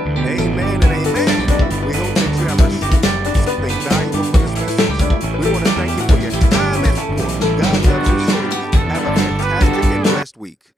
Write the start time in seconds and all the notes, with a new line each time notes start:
Already playing: E3 G3 D4 E4 G4 B4
0.06 D2
0.16 B2 G4
0.38 A1 E3 A4
0.60 G1 F#3 G4
0.82 G1 G2 G3 B3 F#4 B4, kick, closed hi-hat
0.94 G4
1.04 F#4 A4, closed hi-hat
1.15 G2 B4, closed hi-hat
1.26 A4 D5, snare, closed hi-hat
1.38 B1 G4
1.48 G3 D4 F#4, kick, closed hi-hat
1.59 E4, kick
1.70 G1 B3, closed hi-hat
1.82 B4
1.93 G1 D3 A4 B4, closed hi-hat
2.04 closed hi-hat
2.15 F#4 G4, snare, closed hi-hat
2.26 D2 A4
2.37 B3 G4, closed hi-hat
2.48 G2 F#4, closed hi-hat
2.58 E4, kick, closed hi-hat
2.70 snare
2.81 G1 F#4 G4, closed hi-hat
2.91 E4, kick, closed hi-hat
3.03 F#1 G4 D5, snare, closed hi-hat
3.25 G3 D4 F#4, closed hi-hat
3.34 G1, kick, closed hi-hat
3.46 B3 B4, closed hi-hat
3.58 F#1
3.69 D3 G4 B4, closed hi-hat
3.80 closed hi-hat
3.90 G1 A4, snare, closed hi-hat
4.12 G2 G4, closed hi-hat
4.23 closed hi-hat
4.34 A1 A2 F#4, kick, closed hi-hat
4.47 G4
4.55 E4 A4, closed hi-hat
4.68 A2 B4, closed hi-hat
4.78 G4 A4, snare, closed hi-hat
4.88 C#2 G4
4.99 A3 D4 E4, kick, closed hi-hat
5.10 E4, kick
5.21 A1 C#4, closed hi-hat
5.34 B4
5.42 A1 E3 G4 A4, closed hi-hat
5.54 closed hi-hat
5.65 D4 G4, snare, closed hi-hat
5.76 E2 E4 A4
5.87 C#4 G4, closed hi-hat
5.98 A2 F#4, closed hi-hat
6.09 A2 E4, kick, closed hi-hat
6.19 snare
6.30 A1 E4 G4, closed hi-hat
6.41 E4, kick, closed hi-hat
6.51 G1 G4, snare, closed hi-hat
6.73 A3 C#4 E4, closed hi-hat
6.84 A1, kick, closed hi-hat
6.95 C#4 A4, closed hi-hat
7.09 G1
7.18 B1 E3 G4, closed hi-hat
7.29 closed hi-hat
7.40 A1 E4 A4, snare
7.62 G1 C#4 G4, snare
7.73 snare
7.83 G1 G2 D3 F#4, kick, closed hi-hat
7.87 G3 B3 D4
7.91 F#4
8.04 G2 B3, kick, closed hi-hat
8.09 G4, muted overdriven electric guitar stroke
8.20 E4
8.27 D3 G3 D4, snare, closed hi-hat
8.31 G3 B3 D4 G4
8.51 B3 F#4, muted overdriven electric guitar stroke, closed hi-hat
8.63 A4
8.72 G1 D4 F#4, muted overdriven electric guitar stroke, kick, closed hi-hat
8.77 A4
8.84 E2 A4
8.94 D3 G3 B3 D4, closed hi-hat
9.00 A4
9.06 G1 D4
9.16 D4 F#4, muted overdriven electric guitar stroke, snare, closed hi-hat
9.28 G1 D4
9.39 B3 G4 B4, muted overdriven electric guitar stroke, closed hi-hat
9.59 G1 G2 D3 G3 B3 D4 F#4 A4, kick, closed hi-hat
9.73 G4
9.82 G2 B3, muted overdriven electric guitar stroke, kick, closed hi-hat
9.95 D4
10.04 D3 G3 B3 D4 F#4 A4, snare, closed hi-hat